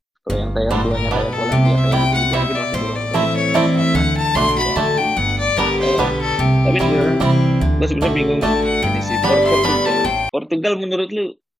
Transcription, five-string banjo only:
0.71 0.80 G3 medium
0.71 0.80 B3 medium
0.71 0.80 D4 medium
1.11 1.21 G3 medium
1.11 1.21 B3 medium
1.11 1.21 D4 medium
1.93 2.02 G3 medium
1.93 2.02 C4 medium
1.93 2.02 E4 medium
2.33 2.43 G3 medium
2.33 2.43 C4 medium
2.33 2.43 E4 medium
3.14 3.24 A3 medium
3.14 3.24 C4 medium
3.14 3.24 E4 medium
3.55 3.64 A3 medium
3.55 3.64 C4 medium
3.55 3.64 E4 medium
4.36 4.46 A3 medium
4.36 4.39 D4 medium
4.77 4.86 A3 medium
4.77 4.79 D4 medium
5.58 5.68 G3 medium
5.58 5.68 B3 medium
5.58 5.68 D4 medium
5.99 6.08 G3 medium
5.99 6.08 B3 medium
5.99 6.08 D4 medium
6.80 6.90 G3 medium
6.80 6.90 C4 medium
6.80 6.90 E4 medium
7.20 7.30 G3 medium
7.20 7.30 C4 medium
7.20 7.30 E4 medium
8.02 8.11 A3 medium
8.02 8.04 D4 medium
8.43 8.52 A3 medium
8.43 8.45 D4 medium
9.24 9.33 G3 medium
9.24 9.34 B3 medium
9.24 9.34 D4 medium
9.65 9.74 G3 medium
9.65 9.74 B3 medium
9.65 9.74 D4 medium

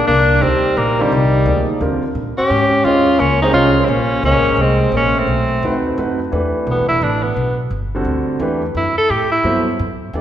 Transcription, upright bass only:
0.08 0.41 C2 medium
0.42 0.76 D2 medium
0.77 1.10 A#1 medium
1.12 1.45 C2 medium
1.46 1.80 D2 medium
1.81 2.14 D#2 medium
2.15 2.36 A#2 medium
2.39 muted upright bass stroke soft
2.50 2.84 G#2 medium
2.85 3.19 D#2 medium
3.20 3.53 C#2 medium
3.53 3.88 C2 medium
3.88 4.22 A#1 medium
4.23 4.35 C#2 medium
4.35 4.46 A#1 medium
4.46 4.56 G#1 medium
4.57 4.91 C2 medium
4.92 5.26 A#1 medium
5.27 5.61 B1 medium
5.62 5.96 D#2 medium
5.98 6.31 F#2 medium
6.32 6.66 E2 medium
6.67 6.80 B1 medium
6.79 6.90 G1 medium
6.91 7.01 E1 medium
7.02 7.35 A1 medium
7.36 7.70 B1 medium
7.70 8.04 G1 medium
8.05 8.39 D2 medium
8.40 8.74 E2 medium
8.75 8.96 F#2 medium
8.98 muted upright bass stroke soft
9.10 9.43 A2 medium
9.44 9.78 G2 medium
9.79 10.13 F#2 medium
10.13 10.21 E2 medium

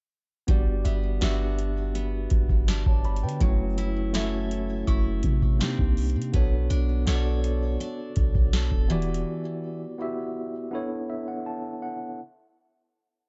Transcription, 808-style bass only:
0.49 0.84 G1 loud
0.85 1.20 G1 loud
1.22 2.27 G1 loud
2.31 2.84 G1 loud
2.86 3.25 G1 loud
3.23 3.40 D3 loud
3.41 4.83 F#1 loud
4.88 5.23 F#1 loud
5.24 5.77 C3 loud
5.79 6.17 C2 loud
6.16 6.33 C3 loud
6.34 6.69 B1 loud
6.70 7.05 B1 loud
7.07 7.77 B1 loud
8.17 8.34 B1 loud
8.35 8.70 B1 loud
8.72 9.24 E1 loud

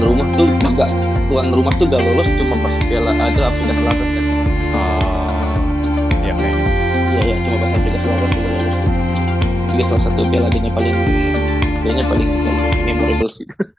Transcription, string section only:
0.00 2.22 F4 medium
0.00 2.22 G4 medium
0.00 2.22 C5 medium
0.00 2.22 G5 medium
2.25 11.03 F4 medium
2.25 6.62 A4 medium
2.25 6.62 D5 medium
2.25 4.44 A5 medium
4.45 11.02 G5 medium
6.67 11.03 G4 medium
6.67 11.03 C5 medium
11.06 13.23 F4 medium
11.06 13.23 A4 medium
11.06 13.23 D5 medium
11.06 13.23 A5 medium

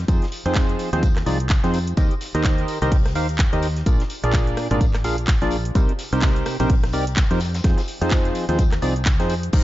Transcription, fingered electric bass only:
0.08 0.18 F2 loud
0.46 0.74 F2 loud
0.93 1.22 D#2 loud
1.26 1.57 C2 loud
1.64 1.93 F2 medium
1.97 2.07 D#2 loud
2.35 2.63 D#2 loud
2.82 3.15 C2 loud
3.15 3.46 D#2 loud
3.53 3.82 D#2 medium
3.86 3.96 A#1 loud
4.24 4.52 A#1 loud
4.71 5.04 G#1 loud
5.04 5.35 A#1 loud
5.42 5.71 A#1 medium
5.75 5.85 C2 loud
6.13 6.41 C2 loud
6.60 6.93 A#1 loud
6.93 7.24 C2 loud
7.31 7.60 F2 medium
7.64 7.74 F2 loud
8.02 8.30 F2 loud
8.49 8.78 D#2 loud
8.82 9.20 C2 medium
9.20 9.49 F2 medium
9.53 9.63 D#2 loud

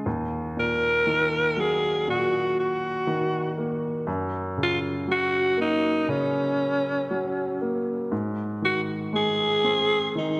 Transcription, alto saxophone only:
0.60 1.61 A#4 medium
1.60 2.09 G#4 medium
2.10 2.55 F#4 medium
2.59 3.54 F#4 medium
4.63 4.79 F4 medium
5.12 5.57 F#4 medium
5.61 6.11 D#4 medium
6.10 7.61 C#4 medium
8.65 8.81 F#4 medium
9.16 10.12 G#4 medium
10.18 10.40 D#4 medium

